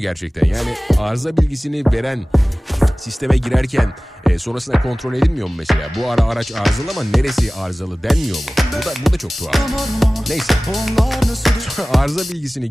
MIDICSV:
0, 0, Header, 1, 2, 480
1, 0, Start_track
1, 0, Tempo, 480000
1, 422, Time_signature, 4, 2, 24, 8
1, 12322, End_track
2, 0, Start_track
2, 0, Title_t, "Drums"
2, 421, Note_on_c, 9, 36, 107
2, 521, Note_off_c, 9, 36, 0
2, 660, Note_on_c, 9, 46, 93
2, 760, Note_off_c, 9, 46, 0
2, 799, Note_on_c, 9, 42, 34
2, 899, Note_off_c, 9, 42, 0
2, 901, Note_on_c, 9, 36, 111
2, 903, Note_on_c, 9, 39, 112
2, 1001, Note_off_c, 9, 36, 0
2, 1003, Note_off_c, 9, 39, 0
2, 1141, Note_on_c, 9, 46, 82
2, 1241, Note_off_c, 9, 46, 0
2, 1381, Note_on_c, 9, 42, 75
2, 1382, Note_on_c, 9, 36, 109
2, 1481, Note_off_c, 9, 42, 0
2, 1482, Note_off_c, 9, 36, 0
2, 1519, Note_on_c, 9, 42, 50
2, 1619, Note_off_c, 9, 42, 0
2, 1621, Note_on_c, 9, 46, 93
2, 1721, Note_off_c, 9, 46, 0
2, 1862, Note_on_c, 9, 36, 106
2, 1864, Note_on_c, 9, 39, 112
2, 1962, Note_off_c, 9, 36, 0
2, 1964, Note_off_c, 9, 39, 0
2, 2000, Note_on_c, 9, 42, 51
2, 2100, Note_off_c, 9, 42, 0
2, 2102, Note_on_c, 9, 46, 83
2, 2202, Note_off_c, 9, 46, 0
2, 2341, Note_on_c, 9, 42, 73
2, 2342, Note_on_c, 9, 36, 111
2, 2441, Note_off_c, 9, 42, 0
2, 2442, Note_off_c, 9, 36, 0
2, 2480, Note_on_c, 9, 42, 47
2, 2580, Note_off_c, 9, 42, 0
2, 2581, Note_on_c, 9, 46, 100
2, 2681, Note_off_c, 9, 46, 0
2, 2720, Note_on_c, 9, 42, 34
2, 2723, Note_on_c, 9, 39, 35
2, 2820, Note_off_c, 9, 42, 0
2, 2822, Note_on_c, 9, 36, 115
2, 2822, Note_on_c, 9, 42, 75
2, 2823, Note_off_c, 9, 39, 0
2, 2825, Note_on_c, 9, 39, 114
2, 2922, Note_off_c, 9, 36, 0
2, 2922, Note_off_c, 9, 42, 0
2, 2925, Note_off_c, 9, 39, 0
2, 2960, Note_on_c, 9, 42, 49
2, 3060, Note_off_c, 9, 42, 0
2, 3061, Note_on_c, 9, 46, 85
2, 3161, Note_off_c, 9, 46, 0
2, 3302, Note_on_c, 9, 36, 117
2, 3302, Note_on_c, 9, 42, 72
2, 3402, Note_off_c, 9, 36, 0
2, 3402, Note_off_c, 9, 42, 0
2, 3441, Note_on_c, 9, 42, 50
2, 3443, Note_on_c, 9, 39, 36
2, 3541, Note_off_c, 9, 42, 0
2, 3541, Note_on_c, 9, 46, 101
2, 3542, Note_on_c, 9, 36, 57
2, 3543, Note_off_c, 9, 39, 0
2, 3641, Note_off_c, 9, 46, 0
2, 3642, Note_off_c, 9, 36, 0
2, 3781, Note_on_c, 9, 42, 75
2, 3782, Note_on_c, 9, 36, 112
2, 3784, Note_on_c, 9, 39, 115
2, 3881, Note_off_c, 9, 42, 0
2, 3882, Note_off_c, 9, 36, 0
2, 3884, Note_off_c, 9, 39, 0
2, 3919, Note_on_c, 9, 42, 50
2, 4019, Note_off_c, 9, 42, 0
2, 4021, Note_on_c, 9, 46, 89
2, 4120, Note_off_c, 9, 46, 0
2, 4159, Note_on_c, 9, 42, 33
2, 4259, Note_off_c, 9, 42, 0
2, 4261, Note_on_c, 9, 36, 115
2, 4261, Note_on_c, 9, 42, 73
2, 4361, Note_off_c, 9, 36, 0
2, 4361, Note_off_c, 9, 42, 0
2, 4400, Note_on_c, 9, 42, 48
2, 4500, Note_off_c, 9, 42, 0
2, 4501, Note_on_c, 9, 46, 98
2, 4601, Note_off_c, 9, 46, 0
2, 4640, Note_on_c, 9, 42, 33
2, 4740, Note_off_c, 9, 42, 0
2, 4742, Note_on_c, 9, 36, 120
2, 4742, Note_on_c, 9, 42, 71
2, 4744, Note_on_c, 9, 39, 115
2, 4842, Note_off_c, 9, 36, 0
2, 4842, Note_off_c, 9, 42, 0
2, 4844, Note_off_c, 9, 39, 0
2, 4880, Note_on_c, 9, 42, 48
2, 4980, Note_off_c, 9, 42, 0
2, 4981, Note_on_c, 9, 46, 89
2, 5081, Note_off_c, 9, 46, 0
2, 5221, Note_on_c, 9, 42, 71
2, 5222, Note_on_c, 9, 36, 120
2, 5321, Note_off_c, 9, 42, 0
2, 5322, Note_off_c, 9, 36, 0
2, 5360, Note_on_c, 9, 42, 50
2, 5460, Note_off_c, 9, 42, 0
2, 5461, Note_on_c, 9, 46, 100
2, 5561, Note_off_c, 9, 46, 0
2, 5701, Note_on_c, 9, 36, 118
2, 5701, Note_on_c, 9, 42, 72
2, 5704, Note_on_c, 9, 39, 117
2, 5801, Note_off_c, 9, 36, 0
2, 5801, Note_off_c, 9, 42, 0
2, 5804, Note_off_c, 9, 39, 0
2, 5840, Note_on_c, 9, 42, 48
2, 5940, Note_off_c, 9, 42, 0
2, 5941, Note_on_c, 9, 46, 87
2, 6041, Note_off_c, 9, 46, 0
2, 6181, Note_on_c, 9, 36, 118
2, 6181, Note_on_c, 9, 42, 70
2, 6281, Note_off_c, 9, 36, 0
2, 6281, Note_off_c, 9, 42, 0
2, 6320, Note_on_c, 9, 42, 46
2, 6420, Note_off_c, 9, 42, 0
2, 6421, Note_on_c, 9, 46, 104
2, 6521, Note_off_c, 9, 46, 0
2, 6560, Note_on_c, 9, 42, 33
2, 6562, Note_on_c, 9, 39, 34
2, 6660, Note_off_c, 9, 42, 0
2, 6661, Note_on_c, 9, 36, 119
2, 6661, Note_on_c, 9, 42, 71
2, 6662, Note_off_c, 9, 39, 0
2, 6664, Note_on_c, 9, 39, 108
2, 6761, Note_off_c, 9, 36, 0
2, 6761, Note_off_c, 9, 42, 0
2, 6764, Note_off_c, 9, 39, 0
2, 6800, Note_on_c, 9, 42, 47
2, 6900, Note_off_c, 9, 42, 0
2, 6901, Note_on_c, 9, 46, 90
2, 7001, Note_off_c, 9, 46, 0
2, 7141, Note_on_c, 9, 36, 120
2, 7141, Note_on_c, 9, 42, 71
2, 7241, Note_off_c, 9, 36, 0
2, 7241, Note_off_c, 9, 42, 0
2, 7279, Note_on_c, 9, 42, 50
2, 7282, Note_on_c, 9, 39, 36
2, 7379, Note_off_c, 9, 42, 0
2, 7380, Note_on_c, 9, 46, 102
2, 7381, Note_on_c, 9, 36, 59
2, 7382, Note_off_c, 9, 39, 0
2, 7480, Note_off_c, 9, 46, 0
2, 7481, Note_off_c, 9, 36, 0
2, 8100, Note_on_c, 9, 42, 81
2, 8100, Note_on_c, 9, 49, 92
2, 8102, Note_on_c, 9, 36, 113
2, 8200, Note_off_c, 9, 42, 0
2, 8200, Note_off_c, 9, 49, 0
2, 8202, Note_off_c, 9, 36, 0
2, 8240, Note_on_c, 9, 42, 51
2, 8340, Note_off_c, 9, 42, 0
2, 8341, Note_on_c, 9, 46, 103
2, 8441, Note_off_c, 9, 46, 0
2, 8480, Note_on_c, 9, 26, 58
2, 8580, Note_off_c, 9, 26, 0
2, 8581, Note_on_c, 9, 42, 81
2, 8582, Note_on_c, 9, 36, 115
2, 8584, Note_on_c, 9, 39, 122
2, 8681, Note_off_c, 9, 42, 0
2, 8682, Note_off_c, 9, 36, 0
2, 8684, Note_off_c, 9, 39, 0
2, 8720, Note_on_c, 9, 42, 52
2, 8820, Note_off_c, 9, 42, 0
2, 8822, Note_on_c, 9, 26, 59
2, 8822, Note_on_c, 9, 46, 89
2, 8922, Note_off_c, 9, 26, 0
2, 8922, Note_off_c, 9, 46, 0
2, 8960, Note_on_c, 9, 26, 61
2, 8960, Note_on_c, 9, 42, 37
2, 9060, Note_off_c, 9, 26, 0
2, 9060, Note_off_c, 9, 42, 0
2, 9061, Note_on_c, 9, 42, 78
2, 9062, Note_on_c, 9, 36, 117
2, 9161, Note_off_c, 9, 42, 0
2, 9162, Note_off_c, 9, 36, 0
2, 9200, Note_on_c, 9, 42, 53
2, 9300, Note_off_c, 9, 42, 0
2, 9300, Note_on_c, 9, 46, 100
2, 9400, Note_off_c, 9, 46, 0
2, 9439, Note_on_c, 9, 42, 37
2, 9539, Note_off_c, 9, 42, 0
2, 9540, Note_on_c, 9, 42, 80
2, 9542, Note_on_c, 9, 36, 113
2, 9543, Note_on_c, 9, 39, 119
2, 9640, Note_off_c, 9, 42, 0
2, 9642, Note_off_c, 9, 36, 0
2, 9643, Note_off_c, 9, 39, 0
2, 9678, Note_on_c, 9, 42, 52
2, 9778, Note_off_c, 9, 42, 0
2, 9780, Note_on_c, 9, 46, 90
2, 9880, Note_off_c, 9, 46, 0
2, 10020, Note_on_c, 9, 42, 77
2, 10022, Note_on_c, 9, 36, 120
2, 10120, Note_off_c, 9, 42, 0
2, 10122, Note_off_c, 9, 36, 0
2, 10159, Note_on_c, 9, 42, 50
2, 10259, Note_off_c, 9, 42, 0
2, 10260, Note_on_c, 9, 46, 107
2, 10360, Note_off_c, 9, 46, 0
2, 10400, Note_on_c, 9, 26, 59
2, 10400, Note_on_c, 9, 42, 35
2, 10402, Note_on_c, 9, 39, 38
2, 10500, Note_off_c, 9, 26, 0
2, 10500, Note_off_c, 9, 42, 0
2, 10501, Note_on_c, 9, 42, 78
2, 10502, Note_off_c, 9, 39, 0
2, 10502, Note_on_c, 9, 36, 123
2, 10503, Note_on_c, 9, 39, 122
2, 10601, Note_off_c, 9, 42, 0
2, 10602, Note_off_c, 9, 36, 0
2, 10603, Note_off_c, 9, 39, 0
2, 10639, Note_on_c, 9, 42, 51
2, 10739, Note_off_c, 9, 42, 0
2, 10740, Note_on_c, 9, 46, 91
2, 10840, Note_off_c, 9, 46, 0
2, 10879, Note_on_c, 9, 26, 62
2, 10879, Note_on_c, 9, 42, 36
2, 10979, Note_off_c, 9, 26, 0
2, 10979, Note_off_c, 9, 42, 0
2, 10981, Note_on_c, 9, 42, 78
2, 10982, Note_on_c, 9, 36, 124
2, 11081, Note_off_c, 9, 42, 0
2, 11082, Note_off_c, 9, 36, 0
2, 11120, Note_on_c, 9, 42, 51
2, 11122, Note_on_c, 9, 39, 39
2, 11220, Note_off_c, 9, 42, 0
2, 11221, Note_on_c, 9, 46, 107
2, 11222, Note_off_c, 9, 39, 0
2, 11222, Note_on_c, 9, 36, 60
2, 11321, Note_off_c, 9, 46, 0
2, 11322, Note_off_c, 9, 36, 0
2, 11360, Note_on_c, 9, 42, 37
2, 11460, Note_off_c, 9, 42, 0
2, 11461, Note_on_c, 9, 36, 121
2, 11462, Note_on_c, 9, 42, 81
2, 11464, Note_on_c, 9, 39, 120
2, 11561, Note_off_c, 9, 36, 0
2, 11561, Note_off_c, 9, 42, 0
2, 11564, Note_off_c, 9, 39, 0
2, 11600, Note_on_c, 9, 42, 51
2, 11700, Note_off_c, 9, 42, 0
2, 11701, Note_on_c, 9, 46, 92
2, 11801, Note_off_c, 9, 46, 0
2, 11941, Note_on_c, 9, 36, 122
2, 11941, Note_on_c, 9, 42, 75
2, 12041, Note_off_c, 9, 36, 0
2, 12041, Note_off_c, 9, 42, 0
2, 12080, Note_on_c, 9, 42, 49
2, 12180, Note_off_c, 9, 42, 0
2, 12181, Note_on_c, 9, 46, 107
2, 12281, Note_off_c, 9, 46, 0
2, 12322, End_track
0, 0, End_of_file